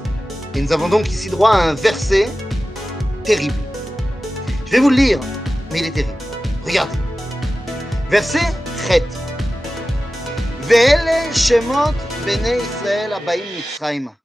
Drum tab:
HH |x-oxx-oxx-oxx-ox|x-oxx-oxx-oxx-ox|x-oxx-oxx-oxx-ox|x-oxx-oxx-oxx-ox|
SD |----o-------o---|----o-------o---|----o-------o---|---ro-r-----o---|
BD |o---o---o---o---|o---o---o---o---|o---o---o---o---|o---o---o---o---|

HH |x-oxx-oxx-oxx-ox|x-oxx-oxx-oxx-ox|x-oxx-ox--------|
SD |---ro-------o--r|---ro-r-----o---|---ro-r---------|
BD |o---o---o---o---|o---o---o---o---|o---o-----------|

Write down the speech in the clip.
Et nous avons donc ici droit à un verset terrible. Je vais vous le lire, mais il est terrible. Regardez. Verset Chet. Ve'ele shemot bene Israël abaim mitzrayma.